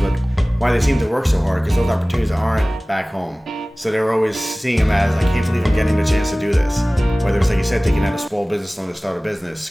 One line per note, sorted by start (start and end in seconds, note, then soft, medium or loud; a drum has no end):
0.00 0.35 B1 medium
0.00 0.11 D4 medium
0.00 0.12 F4 medium
0.00 0.12 A#4 medium
0.17 closed hi-hat soft
0.37 0.79 A#1 medium
0.37 kick loud
0.37 cross-stick loud
0.37 closed hi-hat medium
0.61 closed hi-hat soft
0.81 1.03 D2 medium
0.81 0.99 D4 medium
0.81 0.99 F4 medium
0.81 0.99 A#4 medium
0.81 kick medium
0.81 closed hi-hat medium
1.03 closed hi-hat soft
1.25 1.67 D#2 loud
1.25 kick loud
1.25 closed hi-hat medium
1.47 closed hi-hat soft
1.69 2.11 F2 medium
1.69 1.87 D#4 medium
1.69 1.87 F#4 medium
1.69 1.88 A#4 loud
1.69 kick medium
1.69 closed hi-hat medium
1.92 closed hi-hat medium
2.14 2.55 D#2 medium
2.14 kick loud
2.14 cross-stick loud
2.14 closed hi-hat medium
2.37 closed hi-hat medium
2.57 2.75 D#4 medium
2.57 2.75 F#4 medium
2.57 2.76 A#4 medium
2.57 kick medium
2.57 closed hi-hat medium
2.80 closed hi-hat soft
3.46 3.63 D4 medium
3.46 3.63 F4 medium
3.46 3.63 A#4 medium
4.34 4.51 D4 medium
4.34 4.51 F4 medium
4.34 4.52 A#4 medium
4.76 5.19 D#2 medium
4.76 6.07 F#3 medium
4.76 6.06 A#3 medium
4.76 6.06 D#4 medium
4.76 6.07 F#4 loud
4.76 kick loud
4.76 closed hi-hat medium
4.76 crash loud
4.76 cabasa medium
5.00 5.09 D#2 medium
5.00 5.09 A#2 medium
5.00 closed hi-hat medium
5.20 5.63 F2 medium
5.20 5.30 D#3 medium
5.20 5.30 F#3 medium
5.20 5.36 A#3 medium
5.20 5.31 A#3 medium
5.20 5.38 D#4 medium
5.20 5.36 D#4 medium
5.20 5.39 F#4 medium
5.20 5.36 F#4 medium
5.20 5.37 A#4 medium
5.20 5.39 A#4 medium
5.20 kick medium
5.20 closed hi-hat medium
5.20 cabasa medium
5.43 5.53 D#2 soft
5.43 5.53 A#2 medium
5.43 closed hi-hat medium
5.43 cabasa medium
5.65 6.07 D#2 medium
5.65 6.49 D#4 loud
5.65 kick loud
5.65 cross-stick loud
5.65 closed hi-hat medium
5.88 5.97 D#2 medium
5.88 5.97 A#2 medium
5.88 5.97 F#4 soft
5.88 5.97 A#4 soft
5.88 muted clean electric guitar stroke medium
5.88 closed hi-hat medium
5.88 cabasa medium
6.09 6.19 D#3 medium
6.09 6.19 F#3 medium
6.09 6.24 A#3 medium
6.09 6.19 A#3 medium
6.09 6.26 D#4 medium
6.09 6.24 D#4 medium
6.09 6.27 F#4 medium
6.09 6.24 F#4 medium
6.09 6.24 A#4 loud
6.09 6.27 A#4 medium
6.09 kick loud
6.09 closed hi-hat medium
6.09 cabasa medium
6.31 6.41 D#2 medium
6.31 6.41 A#2 medium
6.31 closed hi-hat soft
6.49 7.82 F3 medium
6.49 7.83 A#3 medium
6.49 7.83 D4 medium
6.49 6.57 D#4 medium
6.49 7.82 F4 loud
6.49 closed hi-hat loud
6.54 7.01 D4 loud
6.54 kick loud
6.54 cabasa medium
6.76 6.96 A#1 medium
6.76 6.85 A#2 medium
6.76 closed hi-hat soft
6.97 7.39 B1 medium
6.97 7.06 D3 medium
6.97 7.06 F3 medium
6.97 7.12 A#3 medium
6.97 7.06 A#3 medium
6.97 7.43 A#3 medium
6.97 7.12 D4 medium
6.97 7.15 D4 medium
6.97 7.12 F4 medium
6.97 7.15 F4 medium
6.97 7.12 A#4 loud
6.97 7.16 A#4 medium
6.97 kick medium
6.97 closed hi-hat medium
6.97 cabasa medium
7.20 7.28 A#2 medium
7.20 7.29 F4 soft
7.20 7.29 A#4 soft
7.20 closed hi-hat soft
7.20 cabasa medium
7.41 7.83 A#1 medium
7.41 7.89 A#3 medium
7.41 kick loud
7.41 cross-stick loud
7.41 closed hi-hat medium
7.63 7.72 A#2 medium
7.63 closed hi-hat soft
7.63 cabasa soft
7.85 8.07 D2 medium
7.85 7.94 D3 medium
7.85 7.94 F3 medium
7.85 8.00 A#3 medium
7.85 7.94 A#3 medium
7.85 8.00 D4 medium
7.85 8.03 D4 medium
7.85 8.28 D4 medium
7.85 8.00 F4 medium
7.85 8.03 F4 medium
7.85 8.00 A#4 medium
7.85 8.03 A#4 loud
7.85 kick loud
7.85 closed hi-hat medium
7.85 cabasa medium
8.06 8.16 A#2 medium
8.06 closed hi-hat soft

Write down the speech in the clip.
what why they seem to work so hard because those opportunities aren't back home. So they're always seeing them as, I can't believe I'm getting the chance to do this. Whether it's like you said, taking out a small business loan to start a business,